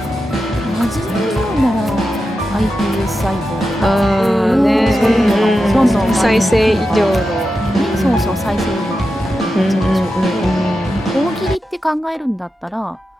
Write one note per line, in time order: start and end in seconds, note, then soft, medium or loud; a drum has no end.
0.00 0.50 B2 medium
0.00 0.53 B2 medium
0.00 0.51 F#3 medium
0.00 0.50 B3 medium
0.00 0.51 D4 loud
0.00 0.52 F#4 medium
0.09 0.47 B1 medium
0.09 0.49 F#5 medium
0.09 closed hi-hat medium
0.33 0.53 D4 medium
0.33 snare loud
0.33 closed hi-hat medium
0.51 1.55 E2 medium
0.51 0.89 E2 medium
0.51 1.11 E3 medium
0.51 1.13 B3 medium
0.51 1.13 D4 medium
0.51 1.14 G#4 medium
0.51 kick loud
0.51 closed hi-hat medium
0.64 snare soft
0.73 1.13 G#3 medium
0.73 closed hi-hat medium
0.94 1.31 B1 medium
0.94 1.56 D4 medium
0.94 kick medium
0.94 closed hi-hat medium
1.12 1.54 E3 medium
1.12 1.56 G#3 medium
1.12 1.54 B3 medium
1.12 1.54 D4 medium
1.12 1.55 G#4 medium
1.12 1.36 E5 medium
1.12 snare loud
1.12 closed hi-hat medium
1.34 1.54 E3 loud
1.34 1.55 E4 medium
1.34 1.58 G#5 medium
1.34 kick medium
1.34 closed hi-hat medium
1.55 2.38 F#2 medium
1.55 2.29 F#2 medium
1.55 2.16 F#3 medium
1.55 1.98 A3 medium
1.55 2.17 A3 medium
1.55 2.16 C#4 medium
1.55 2.16 F#4 medium
1.55 1.95 A5 medium
1.55 kick loud
1.55 closed hi-hat medium
1.77 closed hi-hat medium
1.96 2.38 C#4 loud
1.96 2.39 C#4 medium
1.96 2.35 A5 medium
1.96 snare loud
1.96 closed hi-hat medium
2.17 2.36 F#3 medium
2.17 2.37 A3 medium
2.17 2.37 C#4 medium
2.17 2.37 F#4 medium
2.17 2.39 F#4 medium
2.17 closed hi-hat medium
2.37 3.21 E2 medium
2.37 2.57 E2 loud
2.37 2.99 E3 medium
2.37 3.19 B3 medium
2.37 2.97 B3 medium
2.37 2.97 E4 loud
2.37 2.97 G4 loud
2.37 2.63 D6 loud
2.37 closed hi-hat medium
2.58 2.96 E2 medium
2.58 3.21 D4 medium
2.58 2.68 B5 medium
2.58 kick medium
2.58 closed hi-hat medium
2.70 3.02 C#6 loud
2.78 3.20 G3 medium
2.78 snare medium
2.78 closed hi-hat medium
2.98 3.18 C#2 medium
2.98 3.19 E3 medium
2.98 3.18 B3 medium
2.98 3.20 E4 medium
2.98 3.19 E4 medium
2.98 3.19 G4 medium
2.98 3.44 B5 loud
2.98 kick medium
2.98 closed hi-hat medium
3.18 3.39 B1 medium
3.18 3.80 B2 medium
3.18 3.82 B2 medium
3.18 3.81 F#3 medium
3.18 3.81 B3 medium
3.18 3.81 D4 loud
3.18 3.81 D4 medium
3.18 3.82 F#4 medium
3.18 kick loud
3.18 closed hi-hat medium
3.40 3.77 D2 medium
3.40 3.57 A5 medium
3.40 closed hi-hat medium
3.59 3.83 D4 medium
3.59 3.82 A5 medium
3.59 snare loud
3.59 closed hi-hat medium
3.80 4.01 E2 medium
3.80 4.03 E2 medium
3.80 4.02 B3 medium
3.80 4.00 G#5 medium
3.80 kick loud
3.80 closed hi-hat medium
4.01 4.61 G#5 medium
4.01 kick loud
4.01 crash medium
4.83 5.59 A1 medium
4.83 5.06 A2 medium
4.83 5.06 E3 medium
4.83 5.65 G#3 medium
4.83 5.06 A3 loud
4.83 5.07 C#4 loud
4.83 5.07 A4 loud
4.83 5.49 E5 medium
4.83 kick loud
4.83 crash loud
5.07 5.26 A2 medium
5.07 5.27 E3 medium
5.07 5.28 A3 medium
5.07 5.27 C#4 medium
5.07 5.29 A4 medium
5.07 open hi-hat medium
5.28 5.48 A2 medium
5.28 5.48 E3 medium
5.28 5.50 A3 medium
5.28 5.49 C#4 medium
5.28 5.50 A4 medium
5.28 snare loud
5.28 open hi-hat medium
5.46 5.68 A2 medium
5.46 5.68 E3 medium
5.46 5.71 A3 medium
5.46 5.69 C#4 medium
5.46 5.51 G#5 medium
5.46 open hi-hat medium
5.50 5.72 A4 medium
5.68 5.88 F#1 medium
5.68 5.91 F#2 medium
5.68 5.91 C#3 medium
5.68 5.91 F#3 medium
5.68 6.53 A3 medium
5.68 5.93 A3 medium
5.68 5.92 C#4 loud
5.68 5.92 F#4 loud
5.68 6.07 A5 medium
5.68 kick loud
5.68 open hi-hat medium
5.91 6.00 F#1 medium
5.91 6.11 F#2 medium
5.91 6.11 C#3 medium
5.91 6.12 F#3 medium
5.91 6.13 A3 medium
5.91 6.12 C#4 medium
5.91 6.13 F#4 medium
5.91 kick medium
5.91 open hi-hat medium
6.01 6.46 F#1 medium
6.01 kick medium
6.07 6.25 B5 loud
6.07 open hi-hat medium
6.11 6.32 F#2 loud
6.11 6.32 C#3 loud
6.11 6.32 F#3 loud
6.11 6.33 A3 medium
6.11 6.32 C#4 loud
6.11 6.33 F#4 loud
6.11 snare loud
6.22 snare soft
6.27 6.48 B5 medium
6.31 6.51 F#2 medium
6.31 6.51 C#3 medium
6.31 6.52 F#3 medium
6.31 6.53 A3 medium
6.31 6.52 C#4 medium
6.31 6.52 F#4 medium
6.31 open hi-hat medium
6.49 7.06 E1 medium
6.49 7.13 C#4 loud
6.49 6.82 A5 medium
6.49 open hi-hat medium
6.53 6.72 E3 medium
6.53 6.73 A3 loud
6.53 6.73 C#4 medium
6.53 6.73 E4 loud
6.53 kick loud
6.73 6.92 E3 medium
6.73 6.93 A3 medium
6.73 6.93 C#4 medium
6.73 6.94 E4 medium
6.73 open hi-hat medium
6.79 7.09 F#5 loud
6.93 7.13 E3 medium
6.93 7.14 A3 medium
6.93 7.13 C#4 medium
6.93 7.13 E4 medium
6.93 snare loud
6.93 open hi-hat medium
7.13 7.50 D2 medium
7.13 7.34 D3 medium
7.13 7.35 A3 medium
7.13 7.78 D4 loud
7.13 7.34 D4 medium
7.13 7.35 F4 medium
7.13 7.33 F5 medium
7.13 kick loud
7.13 crash loud
7.35 7.55 D3 medium
7.35 7.56 A3 medium
7.35 7.56 D4 loud
7.35 7.57 F4 loud
7.35 7.93 F5 medium
7.55 7.64 D3 medium
7.55 7.75 D3 medium
7.55 7.76 A3 medium
7.55 7.76 D4 medium
7.55 7.77 F4 medium
7.55 kick medium
7.55 open hi-hat medium
7.66 7.84 A1 medium
7.66 kick medium
7.75 7.96 D3 loud
7.75 7.97 A3 loud
7.75 7.96 C#4 loud
7.75 7.97 D4 loud
7.75 7.97 F4 loud
7.75 snare loud
7.75 open hi-hat medium
7.96 8.16 D3 medium
7.96 8.17 A3 medium
7.96 8.20 B3 medium
7.96 8.17 D4 medium
7.96 8.17 F4 loud
7.96 open hi-hat medium
8.14 8.36 A2 medium
8.14 8.37 E3 loud
8.14 8.73 G#5 loud
8.14 kick loud
8.14 open hi-hat medium
8.18 8.90 A1 medium
8.18 8.39 A3 loud
8.18 8.37 C#4 loud
8.18 8.98 C#4 loud
8.18 8.38 E4 loud
8.37 8.57 A2 medium
8.37 8.57 E3 medium
8.37 8.58 A3 medium
8.37 8.58 C#4 medium
8.37 8.58 E4 medium
8.37 open hi-hat medium
8.58 8.78 A2 medium
8.58 8.78 E3 medium
8.58 8.79 A3 medium
8.58 8.79 C#4 loud
8.58 8.79 E4 loud
8.58 snare loud
8.58 open hi-hat medium
8.76 8.98 A2 medium
8.76 8.98 E3 medium
8.76 8.99 A3 medium
8.76 8.98 C#4 medium
8.76 8.99 E4 medium
8.76 8.92 B5 loud
8.76 open hi-hat medium
8.91 8.99 D6 medium
8.98 9.18 F#1 medium
8.98 9.18 F#2 medium
8.98 9.19 C#3 medium
8.98 9.19 F#3 loud
8.98 9.20 A3 loud
8.98 9.38 C#4 loud
8.98 9.20 C#4 loud
8.98 9.20 F#4 loud
8.98 9.41 C#6 loud
8.98 kick loud
8.98 open hi-hat medium
9.19 9.29 F#1 medium
9.19 9.38 F#2 medium
9.19 9.38 C#3 medium
9.19 9.39 F#3 medium
9.19 9.40 A3 medium
9.19 9.39 C#4 medium
9.19 9.39 F#4 medium
9.19 kick medium
9.19 open hi-hat medium
9.30 9.76 F#1 medium
9.30 kick medium
9.39 9.59 F#2 loud
9.39 9.60 C#3 medium
9.39 9.60 F#3 loud
9.39 9.61 A3 loud
9.39 9.81 B3 medium
9.39 9.61 C#4 loud
9.39 9.61 F#4 loud
9.39 9.83 D6 loud
9.39 snare loud
9.39 open hi-hat medium
9.50 snare soft
9.60 9.80 F#2 medium
9.60 9.81 C#3 medium
9.60 9.81 F#3 medium
9.60 9.82 A3 loud
9.60 9.81 C#4 medium
9.60 9.81 F#4 loud
9.60 open hi-hat medium
9.80 10.37 E1 medium
9.80 10.02 E3 medium
9.80 10.03 A3 loud
9.80 10.16 C#4 loud
9.80 10.03 C#4 loud
9.80 10.04 E4 loud
9.80 10.13 C#6 loud
9.80 kick loud
9.80 open hi-hat medium
10.03 10.22 E3 medium
10.03 10.23 A3 medium
10.03 10.22 C#4 medium
10.03 10.22 E4 medium
10.03 open hi-hat medium
10.12 10.44 B5 loud
10.23 10.43 E3 medium
10.23 10.44 A3 medium
10.23 10.43 C#4 medium
10.23 10.43 E4 loud
10.23 snare loud
10.23 open hi-hat medium
10.40 10.63 D3 medium
10.40 11.00 D4 loud
10.40 10.63 A5 medium
10.40 kick loud
10.40 crash loud
10.44 10.81 D2 medium
10.44 10.64 A3 medium
10.44 10.63 D4 medium
10.44 10.64 F4 medium
10.64 10.84 D3 medium
10.64 10.86 A3 loud
10.64 10.85 D4 loud
10.64 10.85 F4 loud
10.64 11.23 A5 medium
10.84 11.05 D3 medium
10.84 10.95 D3 medium
10.84 11.07 A3 medium
10.84 11.06 D4 medium
10.84 11.07 F4 medium
10.84 kick medium
10.84 open hi-hat medium
10.95 11.14 A1 medium
10.95 kick medium
11.03 11.27 D3 medium
11.03 11.28 A3 loud
11.03 11.47 D4 loud
11.03 snare loud
11.03 open hi-hat medium
11.07 11.28 D4 loud
11.07 11.29 F4 loud
11.17 snare soft
11.26 11.47 D3 medium
11.26 11.49 A3 medium
11.26 11.48 D4 medium
11.26 11.48 F4 medium
11.26 open hi-hat medium
11.46 11.57 A1 medium
11.46 11.57 A2 medium
11.46 11.57 E3 loud
11.46 11.57 E3 medium
11.46 11.57 A3 loud
11.46 11.57 C#4 medium
11.46 11.57 C#4 loud
11.46 11.57 E4 loud
11.46 11.57 G#5 medium
11.46 kick loud
11.46 crash medium
11.50 11.57 E4 loud